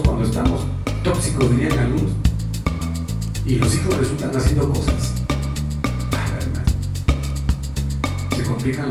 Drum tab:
HH |x-x-x-x-x-x-x-x-|x-x-x-x-x-x-x-x-|x-x-x-x-x-x-x-x-|x-x-x-x-x-x-x-x-|
SH |----------------|xxxxxxxxxxxxxxxx|xxxxxxxxxxxxxxxx|xxxxxxxxxxxxxxxx|
SD |---r--r---r-r---|---r------r-r---|---r--r---r-r---|---r------r-r---|
BD |o--o------------|o--o------------|o--o------------|o--o--o---------|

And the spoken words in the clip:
cuando estamos tóxicos, dirían algunos, y los hijos resultan haciendo cosas, se complican